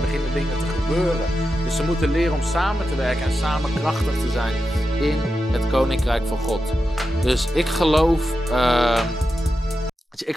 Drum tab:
HH |------------------------|------------------------|------------------------|x-----x-----x--xxxx--x--|
CP |------------------------|------------------------|------------------------|------------x-----------|
BD |------------------------|------------------------|------------------------|o--------o-----o--------|

HH |x-----x-----x--xxxx--x--|
CP |------------x-----------|
BD |o--------------o--o-----|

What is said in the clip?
beginnen dingen te gebeuren. Dus ze moeten leren om samen te werken en samen krachtig te zijn in het koninkrijk van God. Dus ik geloof... Uh, ik